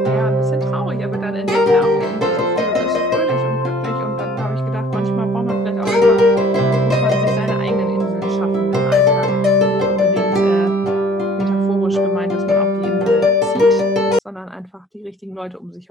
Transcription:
Already playing: G3 C5
0.05 C3 G4
0.61 G3
1.13 G2
1.48 G4 A#4
1.66 D3 G4 A#4
1.82 G4 A#4
2.00 E3 E4 C5
2.21 F3 C4 F4 A4 C5
2.38 A4 C5
2.56 F4 C5 D#5
2.75 C4 C5 D#5
2.95 C5 D#5
3.12 C5
3.29 C3 A4
3.65 F4
3.84 C4 C5
4.19 F4
4.37 C3 C5
4.93 G3
5.49 G2 C5
5.83 E4 G4
5.87 A#4
6.02 G3 G4 A#4
6.18 G4 A#4
6.37 E4 C5
6.54 E4 C5
6.58 C3
6.72 E4 C5
6.90 G3 C5 D#5
7.09 G3 C5 D#5
7.27 C5 D#5
7.48 C5
7.67 G2 A#4
8.00 E4
8.22 G3 C5
8.54 E4
8.73 C3 C5
8.92 D5
9.07 E4 A4
9.23 C5
9.28 G3
9.44 D5
9.61 A4
9.79 G2 C5
9.98 D5
10.16 E4 A4
10.32 G3 G4
10.67 E4
10.86 G2 G3 F4
11.19 F4
11.40 G3
11.94 G2 D5
12.30 F4
12.48 G3 D5
12.83 F4
13.01 G2
13.06 A#4
13.22 D5
13.42 A4
13.55 G3
13.59 A#4
13.79 D5
13.96 A4
14.10 G2 A#4

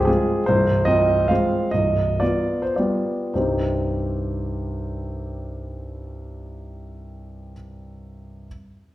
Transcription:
Already playing: C1 C2 C5
0.05 G#3 C4 F4 G#4
0.46 C1 C2 C5
0.85 C4 F4 D#5
1.28 G#3 C4 F4 F5
1.71 C1 C2 D#5
2.20 B3 F4 D5
2.62 C5
2.76 G3 B3 F4 D5
3.34 C2 G2 G3 C4 D#4 G4 C5

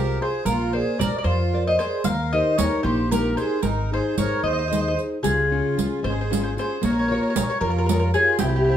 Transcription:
Already playing: C2 C3 F4 G4 G#4 A#4 C5
0.20 F4 G#4 C5
0.45 A#1 A#3 F4 A#4, riq
0.73 G#4 A#4 C5 D5
0.99 A#1 A#4 C5 D5, riq
1.18 A#4 D5
1.24 F2 F3 F4 C5
1.54 A#4 C5 D5
1.67 C5 D#5
1.79 G#4 A#4 C5 D5, riq
2.04 D#2 D#3 A#4 F5, riq
2.33 D#4 G4 A#4 C5 D#5
2.57 D#2 D#4 G4 A#4 C#5, riq
2.83 A#1 A#3 G4 C5
3.11 D#4 G4 A#4, riq
3.37 D#4 G4 G#4 A#4 C5, riq
3.62 G#1 G#3 D#4 A#4, riq
3.92 D#4 G#4 C5
4.18 G#1 D#4 G#4 A#4 C5 C#5, riq
4.43 D#2 D#3 C5 D#5
4.53 D#5
4.59 D#5
4.68 D#4 G#4 C5 D#5
4.73 D#5, riq
4.81 D#5
4.88 D#5
4.97 D#4 G#4 C5, riq
5.23 C#2 C#3 F4 G#4, riq
5.52 C#4 F4 G#4
5.77 C#2 C#4 F4 G#4, riq
6.03 G#1 G#3 G#4 C5
6.12 C5
6.21 C5
6.31 C#4 F4 G#4 C5, riq
6.37 C5
6.43 C5
6.57 C#4 F4 G#4 C5, riq
6.82 A#1 A#3 A#4 C#5, riq
6.92 C#5
6.99 C#5
7.08 F4 A#4 C#5
7.15 C#5
7.23 C#5
7.30 C#5
7.35 A#1 F4 A#4 C#5, riq
7.43 C#5
7.50 C#5
7.61 F2 F3 F4 A#4
7.70 A#4
7.78 A#4
7.86 A#4, riq
7.90 F4 A#4 C#5
8.00 A#4
8.14 F4 G#4 A#4 C#5, riq
8.39 C2 C4 E4 G4, riq
8.48 G4
8.56 G4
8.64 G4
8.68 G4 C5 E5

